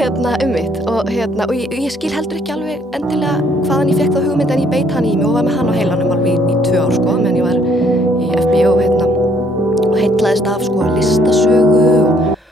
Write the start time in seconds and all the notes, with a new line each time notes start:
0.01 E2 G3
0.53 E3
1.03 G3
1.55 B3
2.04 G3
2.55 B3
3.02 B1 F#4
3.25 D3
3.48 F#2
3.69 D3
3.91 F#2
4.13 F#3
4.34 D3 E4
4.57 F#2
4.77 D3
4.98 F#2
5.19 D3 D4
5.40 F#3
5.60 A#1 C#4
5.83 E3
6.04 A#2
6.25 E3
6.45 A#2
6.67 F#3
6.88 B1 B3
7.10 F#3
7.34 F#2
7.58 F#3
7.81 F#2
8.06 B3
8.28 E2 B4
8.52 G3
8.73 B2
8.96 G3
9.16 B2
9.37 B3
9.55 G3 A4
9.79 B2
9.98 G3
10.19 B2
10.38 G3 G4
10.60 B3
10.80 D#2 F#4
11.02 A3
11.23 D#3
11.43 A3
11.63 D#3
11.85 B3
12.05 E2 E4
12.26 G3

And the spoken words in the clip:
hérna ummitt og, hérna, og ég, ég skil heldur ekki alveg endilega hvaðan ég fekk þá hugmynd en ég beit hann í mig og var með hann á heilanum alveg í, í tvö ár sko meðan ég var í FB og hérna og heitlaðist af sko listasögu og,